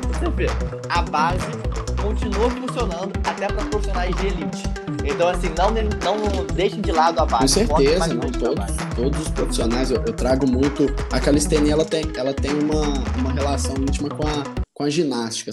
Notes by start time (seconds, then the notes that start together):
0.03 B1 B3, kick, closed hi-hat
0.14 D#3, clap, closed hi-hat
0.26 A2, percussion blips
0.37 B2, mid tom
0.49 A2, clap, closed hi-hat, percussion blips
0.61 B2, closed hi-hat, mid tom
0.72 B2
0.84 B2, closed hi-hat
0.95 B1 B3, kick, closed hi-hat
1.07 F#3, closed hi-hat
1.18 B3, mid tom
1.30 F#1 B3, kick
1.33 kick
1.36 kick
1.38 D#3, kick, clap, closed hi-hat, mid tom
1.53 A2, closed hi-hat
1.64 A1 B2, kick, percussion blips
1.72 A2, clap, closed hi-hat, percussion blips
1.80 percussion blips
1.88 B1 B2, closed hi-hat
1.99 B2, clap, percussion blips
2.11 B2
2.22 B3, kick
2.34 F#3, clap, closed hi-hat
2.41 B3, clap, closed hi-hat
2.49 clap
2.57 B3
2.68 D#3, closed hi-hat, percussion blips
2.80 G1 F3, kick, closed hi-hat
2.91 G3, closed hi-hat
3.03 F3
3.14 D2 G3, kick
3.26 G3, clap, closed hi-hat
3.38 G3, closed hi-hat
3.49 F1 G4, kick, percussion blips
3.61 D4, clap, closed hi-hat
3.72 G1 G4, kick, closed hi-hat
3.84 G4, closed hi-hat
3.95 A#3, clap, percussion blips
4.07 F3, mid tom
4.13 mid tom, percussion blips
4.18 G3, clap, closed hi-hat, mid tom
4.30 F3, closed hi-hat, mid tom
4.34 mid tom
4.38 mid tom
4.41 G3, mid tom
4.45 mid tom
4.49 G3, closed hi-hat, mid tom
4.64 G1 G3, kick, closed hi-hat
4.76 G4, closed hi-hat
4.87 D4, mid tom
4.99 D2 G4, kick, closed hi-hat
5.11 G4, clap, closed hi-hat, mid tom
5.22 A#3, closed hi-hat
5.34 F1 F3, percussion blips
5.45 G3, clap, closed hi-hat
5.57 G1 F3, closed hi-hat
5.62 clap
5.68 G3, closed hi-hat, percussion blips
5.80 D2 F3
5.91 C2 G4, kick, closed hi-hat
6.03 G4, snare, clap, closed hi-hat
6.14 D4, snare
6.24 D2 G3, snare, closed hi-hat
6.30 snare
6.34 snare
6.36 G4, snare, closed hi-hat
6.49 E1 E3, kick, closed hi-hat
6.61 E3, closed hi-hat
6.72 E3
6.84 B1 E4, kick
6.95 B3, clap, closed hi-hat
7.07 E4, closed hi-hat
7.18 B1 E4, kick
7.30 G3, clap, closed hi-hat
7.41 E1 D#3, closed hi-hat
7.49 E3, kick, clap, closed hi-hat
7.53 closed hi-hat
7.57 kick, closed hi-hat
7.64 D#3, kick
7.70 kick
7.76 E3, mid tom
7.88 E3, kick, clap, closed hi-hat
7.99 E3, closed hi-hat
8.11 E4, mid tom
8.22 B3, kick, closed hi-hat
8.28 closed hi-hat
8.34 E1 E4, closed hi-hat
8.40 closed hi-hat
8.45 E4, closed hi-hat
8.57 G3, kick, mid tom
8.68 B1 D#3, closed hi-hat
8.80 E3, clap, closed hi-hat, mid tom
8.91 D#3, kick, closed hi-hat
9.03 B1 E3
9.14 E3, clap, closed hi-hat
9.17 closed hi-hat
9.19 closed hi-hat
9.21 closed hi-hat
9.24 closed hi-hat
9.26 E1 E3, kick, closed hi-hat
9.38 E4, clap, closed hi-hat
9.49 B3
9.61 E4, kick
9.72 E4, clap, closed hi-hat
9.84 G3, closed hi-hat
9.95 D#3, kick
10.07 E3, closed hi-hat
10.18 G#1 F#3, closed hi-hat
10.30 G#3, kick, closed hi-hat
10.36 closed hi-hat
10.41 G#3, closed hi-hat
10.47 closed hi-hat
10.53 D#2 G#3
10.64 G#4, kick, clap, closed hi-hat
10.76 D#4, closed hi-hat
10.87 F#1 G#4
10.99 G#4, kick, clap, closed hi-hat
11.11 G#1 B3, closed hi-hat
11.22 F#3, clap, closed hi-hat
11.34 G#3, kick
11.45 F#3, mid tom
11.57 G#3, clap, closed hi-hat
11.68 G#3, kick, closed hi-hat, mid tom
11.72 closed hi-hat
11.76 G#3, closed hi-hat
11.80 closed hi-hat
11.84 closed hi-hat
11.88 G#4, closed hi-hat
11.91 closed hi-hat
12.03 G#1 D#4, kick, closed hi-hat
12.14 G#4, closed hi-hat
12.26 G#4
12.38 D#2 B3, kick, closed hi-hat
12.49 F#3, clap, closed hi-hat, mid tom
12.61 G#3, closed hi-hat
12.72 F#1 F#3, kick
12.84 G#3, clap, closed hi-hat
12.95 B1 G#3, closed hi-hat
13.07 D#2 G#3, kick, clap
13.13 clap
13.18 B3, clap
13.24 clap
13.30 B3
13.41 C#4, kick, clap, closed hi-hat
13.53 B3
13.65 B3
13.76 G#2, kick, closed hi-hat
13.87 B1 F#3, kick, closed hi-hat
13.99 A2, closed hi-hat
14.11 B2, percussion blips
14.22 F#1 B2, kick
14.28 clap
14.34 B2, closed hi-hat
14.45 B3, closed hi-hat
14.57 A1 F#3, kick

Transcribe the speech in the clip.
Então você vê, a base continua funcionando até para profissionais de elite. Então, assim, não, não deixem de lado a base. Com certeza, não. Todos, todos os profissionais, eu, eu, trago muito. A calistenia ela tem, ela tem uma, uma relação íntima com a, com a ginástica,